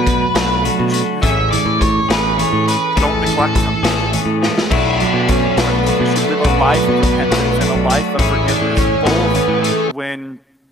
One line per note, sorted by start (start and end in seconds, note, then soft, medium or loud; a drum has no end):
0.00 0.25 B2 medium
0.00 0.94 B2 medium
0.00 0.35 A3 medium
0.00 0.36 A3 medium
0.00 0.34 D4 medium
0.00 0.33 F#4 medium
0.00 0.61 B4 medium
0.06 0.65 F#3 medium
0.06 kick medium
0.06 closed hi-hat medium
0.34 0.68 B1 medium
0.34 0.94 A3 medium
0.34 0.63 A3 medium
0.34 0.63 D4 medium
0.34 0.64 F#4 medium
0.34 snare loud
0.34 closed hi-hat medium
0.63 1.23 F#3 medium
0.63 1.21 A3 medium
0.63 0.93 D4 medium
0.63 0.91 F#4 medium
0.63 closed hi-hat medium
0.79 1.01 B2 medium
0.92 4.42 A3 medium
0.92 1.21 D4 medium
0.92 1.20 F#4 medium
0.92 closed hi-hat medium
1.21 1.55 A1 medium
1.21 2.68 A2 medium
1.21 2.10 E3 medium
1.21 2.10 A3 loud
1.21 2.08 C#4 loud
1.21 2.07 G#4 loud
1.21 1.50 E5 loud
1.21 kick medium
1.21 closed hi-hat medium
1.51 1.79 E3 medium
1.51 1.80 D5 loud
1.51 closed hi-hat medium
1.66 1.99 A2 medium
1.80 2.38 E3 medium
1.80 2.10 C#5 medium
1.80 kick medium
1.80 closed hi-hat soft
2.08 2.42 A1 medium
2.08 2.37 E3 medium
2.08 2.39 A3 medium
2.08 2.39 C#4 medium
2.08 2.39 G#4 medium
2.08 2.38 B4 medium
2.08 snare loud
2.08 closed hi-hat medium
2.38 2.94 E3 medium
2.38 3.25 E3 medium
2.38 2.69 A3 medium
2.38 2.67 C#4 medium
2.38 2.66 G#4 medium
2.38 2.67 C#5 medium
2.38 closed hi-hat medium
2.53 2.75 A2 medium
2.68 2.95 A3 medium
2.68 2.96 C#4 medium
2.68 2.97 G#4 medium
2.68 2.95 B4 medium
2.68 closed hi-hat medium
2.96 3.29 A1 medium
2.96 4.42 A2 medium
2.96 3.84 E3 medium
2.96 3.83 A3 medium
2.96 3.82 C#4 loud
2.96 3.82 G#4 medium
2.96 4.09 A4 medium
2.96 kick loud
2.96 closed hi-hat medium
3.26 3.53 E3 medium
3.26 closed hi-hat medium
3.40 3.73 A2 medium
3.54 4.12 E3 medium
3.54 kick medium
3.54 closed hi-hat medium
3.83 4.16 A1 medium
3.83 4.11 E3 medium
3.83 4.12 A3 medium
3.83 4.13 C#4 medium
3.83 4.13 G#4 medium
3.83 snare medium
3.83 closed hi-hat medium
4.12 4.69 E3 medium
4.12 4.71 E3 medium
4.12 4.43 A3 medium
4.12 4.41 C#4 medium
4.12 4.40 G#4 medium
4.12 closed hi-hat medium
4.26 4.48 A2 medium
4.42 4.71 G#3 medium
4.42 4.70 A3 medium
4.42 4.70 C#4 medium
4.42 4.69 G#4 medium
4.42 snare soft
4.58 snare medium
4.70 5.03 B1 medium
4.70 6.16 B2 medium
4.70 5.59 A3 medium
4.70 5.57 D4 medium
4.70 4.99 E4 loud
4.70 5.56 F#4 loud
4.70 8.15 A4 medium
4.70 8.15 D5 medium
4.70 8.15 B5 medium
4.70 kick loud
4.70 crash medium
5.00 5.28 F#3 medium
5.00 5.29 D4 medium
5.00 closed hi-hat soft
5.13 5.46 B2 medium
5.28 5.87 F#3 medium
5.28 5.59 C#4 medium
5.28 kick medium
5.28 closed hi-hat medium
5.57 5.90 B1 medium
5.57 6.16 A3 medium
5.57 5.85 A3 medium
5.57 6.16 B3 medium
5.57 5.86 D4 medium
5.57 5.87 F#4 medium
5.57 snare loud
5.57 closed hi-hat medium
5.86 6.73 F#3 medium
5.86 6.44 A3 medium
5.86 6.16 D4 medium
5.86 6.14 F#4 medium
5.86 closed hi-hat medium
6.00 6.23 B2 medium
6.15 7.32 A3 medium
6.15 6.45 A3 medium
6.15 6.44 D4 medium
6.15 6.45 F#4 medium
6.15 closed hi-hat medium
6.44 6.77 B1 medium
6.44 7.90 B2 medium
6.44 7.32 A3 loud
6.44 7.57 B3 medium
6.44 7.31 D4 medium
6.44 7.29 F#4 loud
6.44 kick loud
6.44 closed hi-hat medium
6.74 7.02 F#3 medium
6.74 closed hi-hat medium
6.88 7.21 B2 medium
7.03 7.59 F#3 medium
7.03 kick medium
7.03 closed hi-hat medium
7.30 7.64 B1 medium
7.30 7.90 A3 medium
7.30 7.59 A3 medium
7.30 7.60 D4 medium
7.30 7.61 F#4 medium
7.30 snare loud
7.30 closed hi-hat medium
7.60 8.19 F#3 medium
7.60 8.18 A3 medium
7.60 7.91 D4 medium
7.60 7.88 F#4 medium
7.60 closed hi-hat medium
7.75 7.97 B1 medium
7.89 9.91 A3 medium
7.89 8.18 D4 medium
7.89 8.17 F#4 medium
7.89 closed hi-hat medium
8.18 8.51 A1 medium
8.18 9.63 A2 medium
8.18 9.07 E3 medium
8.18 9.06 A3 loud
8.18 9.05 C#4 loud
8.18 8.48 E4 loud
8.18 9.04 G#4 medium
8.18 9.91 C#5 medium
8.18 9.91 E5 medium
8.18 9.91 G#5 medium
8.18 kick loud
8.18 closed hi-hat medium
8.47 8.75 E3 medium
8.47 8.76 D4 loud
8.47 closed hi-hat medium
8.61 8.94 A2 medium
8.76 9.33 E3 medium
8.76 9.07 C#4 medium
8.76 kick medium
8.76 closed hi-hat medium
9.04 9.38 A1 loud
9.04 9.33 E3 medium
9.04 9.34 A3 medium
9.04 9.60 B3 medium
9.04 9.34 C#4 medium
9.04 9.35 G#4 medium
9.04 snare loud
9.04 closed hi-hat medium
9.34 9.90 E3 medium
9.34 9.91 E3 medium
9.34 9.64 A3 medium
9.34 9.62 C#4 medium
9.34 9.61 G#4 medium
9.34 closed hi-hat medium
9.48 9.70 A2 medium
9.61 9.89 A3 medium
9.61 9.91 C#4 medium
9.61 9.91 G#4 medium
9.61 closed hi-hat medium
9.65 9.91 A3 medium